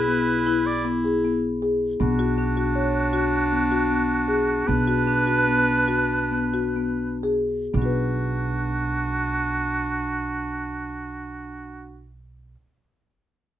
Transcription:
0, 0, Header, 1, 5, 480
1, 0, Start_track
1, 0, Key_signature, 2, "minor"
1, 0, Tempo, 383142
1, 2511, Time_signature, 7, 2, 24, 8
1, 5867, Tempo, 408441
1, 7787, Tempo, 462606
1, 8747, Tempo, 500000
1, 9227, Tempo, 508906
1, 14745, End_track
2, 0, Start_track
2, 0, Title_t, "Oboe"
2, 0, Program_c, 0, 68
2, 0, Note_on_c, 0, 71, 89
2, 830, Note_on_c, 0, 74, 96
2, 849, Note_off_c, 0, 71, 0
2, 1071, Note_off_c, 0, 74, 0
2, 2513, Note_on_c, 0, 66, 85
2, 5856, Note_on_c, 0, 71, 118
2, 5875, Note_off_c, 0, 66, 0
2, 8742, Note_off_c, 0, 71, 0
2, 9235, Note_on_c, 0, 66, 88
2, 13306, Note_off_c, 0, 66, 0
2, 14745, End_track
3, 0, Start_track
3, 0, Title_t, "Marimba"
3, 0, Program_c, 1, 12
3, 100, Note_on_c, 1, 59, 68
3, 381, Note_off_c, 1, 59, 0
3, 583, Note_on_c, 1, 64, 72
3, 863, Note_off_c, 1, 64, 0
3, 1059, Note_on_c, 1, 59, 71
3, 1201, Note_off_c, 1, 59, 0
3, 1308, Note_on_c, 1, 68, 72
3, 1448, Note_off_c, 1, 68, 0
3, 1561, Note_on_c, 1, 59, 67
3, 1835, Note_off_c, 1, 59, 0
3, 2035, Note_on_c, 1, 68, 70
3, 2310, Note_off_c, 1, 68, 0
3, 2504, Note_on_c, 1, 59, 85
3, 2644, Note_off_c, 1, 59, 0
3, 2745, Note_on_c, 1, 66, 71
3, 2884, Note_off_c, 1, 66, 0
3, 2982, Note_on_c, 1, 62, 76
3, 3122, Note_off_c, 1, 62, 0
3, 3219, Note_on_c, 1, 66, 64
3, 3360, Note_off_c, 1, 66, 0
3, 3451, Note_on_c, 1, 73, 71
3, 3732, Note_off_c, 1, 73, 0
3, 3923, Note_on_c, 1, 66, 77
3, 4205, Note_off_c, 1, 66, 0
3, 4414, Note_on_c, 1, 59, 71
3, 4554, Note_off_c, 1, 59, 0
3, 4656, Note_on_c, 1, 66, 76
3, 4796, Note_off_c, 1, 66, 0
3, 4893, Note_on_c, 1, 59, 66
3, 5173, Note_off_c, 1, 59, 0
3, 5363, Note_on_c, 1, 68, 75
3, 5648, Note_off_c, 1, 68, 0
3, 5855, Note_on_c, 1, 59, 81
3, 5991, Note_off_c, 1, 59, 0
3, 6091, Note_on_c, 1, 66, 74
3, 6226, Note_off_c, 1, 66, 0
3, 6323, Note_on_c, 1, 62, 73
3, 6460, Note_off_c, 1, 62, 0
3, 6555, Note_on_c, 1, 66, 66
3, 6694, Note_off_c, 1, 66, 0
3, 6797, Note_on_c, 1, 59, 72
3, 7077, Note_off_c, 1, 59, 0
3, 7271, Note_on_c, 1, 66, 74
3, 7565, Note_off_c, 1, 66, 0
3, 7784, Note_on_c, 1, 59, 74
3, 7918, Note_off_c, 1, 59, 0
3, 8015, Note_on_c, 1, 66, 77
3, 8152, Note_off_c, 1, 66, 0
3, 8247, Note_on_c, 1, 59, 66
3, 8533, Note_off_c, 1, 59, 0
3, 8737, Note_on_c, 1, 68, 78
3, 9018, Note_off_c, 1, 68, 0
3, 9223, Note_on_c, 1, 59, 57
3, 9259, Note_on_c, 1, 62, 55
3, 9297, Note_on_c, 1, 66, 58
3, 9332, Note_on_c, 1, 71, 58
3, 13754, Note_off_c, 1, 59, 0
3, 13789, Note_off_c, 1, 62, 0
3, 13827, Note_off_c, 1, 66, 0
3, 13862, Note_off_c, 1, 71, 0
3, 14745, End_track
4, 0, Start_track
4, 0, Title_t, "Clarinet"
4, 0, Program_c, 2, 71
4, 0, Note_on_c, 2, 64, 97
4, 2132, Note_off_c, 2, 64, 0
4, 2520, Note_on_c, 2, 62, 91
4, 5822, Note_off_c, 2, 62, 0
4, 5849, Note_on_c, 2, 62, 84
4, 8939, Note_off_c, 2, 62, 0
4, 9229, Note_on_c, 2, 62, 67
4, 13303, Note_off_c, 2, 62, 0
4, 14745, End_track
5, 0, Start_track
5, 0, Title_t, "Upright bass"
5, 0, Program_c, 3, 32
5, 0, Note_on_c, 3, 35, 66
5, 2459, Note_off_c, 3, 35, 0
5, 2512, Note_on_c, 3, 35, 72
5, 5818, Note_off_c, 3, 35, 0
5, 5869, Note_on_c, 3, 35, 72
5, 9190, Note_off_c, 3, 35, 0
5, 9224, Note_on_c, 3, 35, 76
5, 13755, Note_off_c, 3, 35, 0
5, 14745, End_track
0, 0, End_of_file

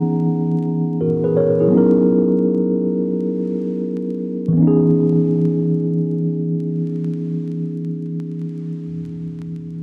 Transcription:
0, 0, Header, 1, 2, 480
1, 0, Start_track
1, 0, Tempo, 500000
1, 9435, End_track
2, 0, Start_track
2, 0, Title_t, "Tine electric piano"
2, 0, Program_c, 0, 4
2, 0, Control_c, 0, 64, 127
2, 0, Note_on_c, 0, 52, 73
2, 0, Note_on_c, 0, 59, 67
2, 0, Note_on_c, 0, 61, 64
2, 0, Note_on_c, 0, 63, 69
2, 0, Note_on_c, 0, 68, 79
2, 0, Note_on_c, 0, 78, 50
2, 0, Note_on_c, 0, 82, 60
2, 943, Note_off_c, 0, 63, 0
2, 954, Note_off_c, 0, 68, 0
2, 967, Note_on_c, 0, 70, 55
2, 973, Note_on_c, 0, 66, 50
2, 1181, Note_off_c, 0, 70, 0
2, 1184, Note_off_c, 0, 66, 0
2, 1191, Note_on_c, 0, 71, 68
2, 1198, Note_on_c, 0, 68, 54
2, 1305, Note_off_c, 0, 71, 0
2, 1309, Note_off_c, 0, 68, 0
2, 1312, Note_on_c, 0, 73, 70
2, 1317, Note_on_c, 0, 70, 57
2, 1525, Note_off_c, 0, 73, 0
2, 1527, Note_off_c, 0, 70, 0
2, 1537, Note_on_c, 0, 68, 59
2, 1543, Note_on_c, 0, 64, 53
2, 1594, Note_off_c, 0, 52, 0
2, 1606, Note_off_c, 0, 59, 0
2, 1610, Note_on_c, 0, 54, 71
2, 1617, Note_off_c, 0, 61, 0
2, 1632, Note_on_c, 0, 59, 61
2, 1656, Note_on_c, 0, 61, 57
2, 1668, Control_c, 0, 64, 0
2, 1675, Note_off_c, 0, 82, 0
2, 1677, Note_off_c, 0, 78, 0
2, 1677, Note_on_c, 0, 63, 63
2, 1701, Note_on_c, 0, 70, 78
2, 1831, Control_c, 0, 64, 127
2, 1862, Note_off_c, 0, 68, 0
2, 1866, Note_off_c, 0, 64, 0
2, 4304, Note_on_c, 0, 52, 74
2, 4337, Note_off_c, 0, 54, 0
2, 4337, Note_off_c, 0, 59, 0
2, 4349, Note_on_c, 0, 59, 62
2, 4360, Note_off_c, 0, 61, 0
2, 4370, Note_off_c, 0, 63, 0
2, 4383, Note_off_c, 0, 70, 0
2, 4395, Note_on_c, 0, 61, 66
2, 4411, Control_c, 0, 64, 0
2, 4440, Note_on_c, 0, 63, 66
2, 4486, Note_on_c, 0, 68, 81
2, 4586, Control_c, 0, 64, 127
2, 8495, Note_off_c, 0, 52, 0
2, 8518, Note_off_c, 0, 59, 0
2, 8541, Note_off_c, 0, 61, 0
2, 8563, Note_off_c, 0, 63, 0
2, 8587, Note_off_c, 0, 68, 0
2, 9435, End_track
0, 0, End_of_file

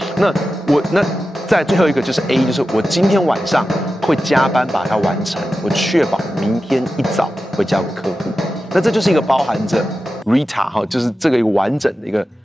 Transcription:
0, 0, Header, 1, 2, 480
1, 0, Start_track
1, 0, Tempo, 670391
1, 730, Time_signature, 4, 2, 24, 8
1, 7325, End_track
2, 0, Start_track
2, 0, Title_t, "Pandeiro"
2, 8, Note_on_c, 9, 54, 64
2, 79, Note_off_c, 9, 54, 0
2, 121, Note_on_c, 9, 54, 59
2, 193, Note_off_c, 9, 54, 0
2, 253, Note_on_c, 9, 54, 81
2, 325, Note_off_c, 9, 54, 0
2, 379, Note_on_c, 9, 54, 33
2, 450, Note_off_c, 9, 54, 0
2, 487, Note_on_c, 9, 54, 69
2, 558, Note_off_c, 9, 54, 0
2, 604, Note_on_c, 9, 54, 59
2, 676, Note_off_c, 9, 54, 0
2, 733, Note_on_c, 9, 54, 73
2, 804, Note_off_c, 9, 54, 0
2, 857, Note_on_c, 9, 54, 33
2, 928, Note_off_c, 9, 54, 0
2, 967, Note_on_c, 9, 54, 61
2, 1038, Note_off_c, 9, 54, 0
2, 1079, Note_on_c, 9, 54, 55
2, 1150, Note_off_c, 9, 54, 0
2, 1210, Note_on_c, 9, 54, 85
2, 1281, Note_off_c, 9, 54, 0
2, 1336, Note_on_c, 9, 54, 35
2, 1407, Note_off_c, 9, 54, 0
2, 1449, Note_on_c, 9, 54, 57
2, 1520, Note_off_c, 9, 54, 0
2, 1560, Note_on_c, 9, 54, 60
2, 1632, Note_off_c, 9, 54, 0
2, 1690, Note_on_c, 9, 54, 72
2, 1762, Note_off_c, 9, 54, 0
2, 1815, Note_on_c, 9, 54, 31
2, 1887, Note_off_c, 9, 54, 0
2, 1924, Note_on_c, 9, 54, 65
2, 1996, Note_off_c, 9, 54, 0
2, 2037, Note_on_c, 9, 54, 58
2, 2108, Note_off_c, 9, 54, 0
2, 2169, Note_on_c, 9, 54, 83
2, 2241, Note_off_c, 9, 54, 0
2, 2292, Note_on_c, 9, 54, 30
2, 2364, Note_off_c, 9, 54, 0
2, 2402, Note_on_c, 9, 54, 65
2, 2474, Note_off_c, 9, 54, 0
2, 2518, Note_on_c, 9, 54, 61
2, 2589, Note_off_c, 9, 54, 0
2, 2648, Note_on_c, 9, 54, 78
2, 2719, Note_off_c, 9, 54, 0
2, 2774, Note_on_c, 9, 54, 34
2, 2845, Note_off_c, 9, 54, 0
2, 2881, Note_on_c, 9, 54, 67
2, 2953, Note_off_c, 9, 54, 0
2, 2995, Note_on_c, 9, 54, 58
2, 3066, Note_off_c, 9, 54, 0
2, 3124, Note_on_c, 9, 54, 84
2, 3196, Note_off_c, 9, 54, 0
2, 3251, Note_on_c, 9, 54, 33
2, 3322, Note_off_c, 9, 54, 0
2, 3357, Note_on_c, 9, 54, 62
2, 3429, Note_off_c, 9, 54, 0
2, 3474, Note_on_c, 9, 54, 62
2, 3545, Note_off_c, 9, 54, 0
2, 3604, Note_on_c, 9, 54, 72
2, 3675, Note_off_c, 9, 54, 0
2, 3730, Note_on_c, 9, 54, 31
2, 3801, Note_off_c, 9, 54, 0
2, 3838, Note_on_c, 9, 54, 65
2, 3910, Note_off_c, 9, 54, 0
2, 3953, Note_on_c, 9, 54, 60
2, 4025, Note_off_c, 9, 54, 0
2, 4083, Note_on_c, 9, 54, 82
2, 4155, Note_off_c, 9, 54, 0
2, 4206, Note_on_c, 9, 54, 32
2, 4278, Note_off_c, 9, 54, 0
2, 4316, Note_on_c, 9, 54, 65
2, 4387, Note_off_c, 9, 54, 0
2, 4433, Note_on_c, 9, 54, 59
2, 4504, Note_off_c, 9, 54, 0
2, 4561, Note_on_c, 9, 54, 67
2, 4633, Note_off_c, 9, 54, 0
2, 4687, Note_on_c, 9, 54, 27
2, 4759, Note_off_c, 9, 54, 0
2, 4796, Note_on_c, 9, 54, 60
2, 4868, Note_off_c, 9, 54, 0
2, 4911, Note_on_c, 9, 54, 50
2, 4983, Note_off_c, 9, 54, 0
2, 5043, Note_on_c, 9, 54, 77
2, 5115, Note_off_c, 9, 54, 0
2, 5167, Note_on_c, 9, 54, 31
2, 5239, Note_off_c, 9, 54, 0
2, 5278, Note_on_c, 9, 54, 57
2, 5349, Note_off_c, 9, 54, 0
2, 5392, Note_on_c, 9, 54, 54
2, 5464, Note_off_c, 9, 54, 0
2, 5524, Note_on_c, 9, 54, 66
2, 5596, Note_off_c, 9, 54, 0
2, 5647, Note_on_c, 9, 54, 27
2, 5719, Note_off_c, 9, 54, 0
2, 5756, Note_on_c, 9, 54, 57
2, 5828, Note_off_c, 9, 54, 0
2, 5870, Note_on_c, 9, 54, 52
2, 5942, Note_off_c, 9, 54, 0
2, 6002, Note_on_c, 9, 54, 73
2, 6074, Note_off_c, 9, 54, 0
2, 6127, Note_on_c, 9, 54, 29
2, 6199, Note_off_c, 9, 54, 0
2, 6237, Note_on_c, 9, 54, 61
2, 6309, Note_off_c, 9, 54, 0
2, 6353, Note_on_c, 9, 54, 52
2, 6424, Note_off_c, 9, 54, 0
2, 6483, Note_on_c, 9, 54, 74
2, 6555, Note_off_c, 9, 54, 0
2, 6610, Note_on_c, 9, 54, 29
2, 6681, Note_off_c, 9, 54, 0
2, 6719, Note_on_c, 9, 54, 56
2, 6791, Note_off_c, 9, 54, 0
2, 6833, Note_on_c, 9, 54, 52
2, 6905, Note_off_c, 9, 54, 0
2, 6965, Note_on_c, 9, 54, 76
2, 7037, Note_off_c, 9, 54, 0
2, 7093, Note_on_c, 9, 54, 31
2, 7164, Note_off_c, 9, 54, 0
2, 7202, Note_on_c, 9, 54, 56
2, 7273, Note_off_c, 9, 54, 0
2, 7325, End_track
0, 0, End_of_file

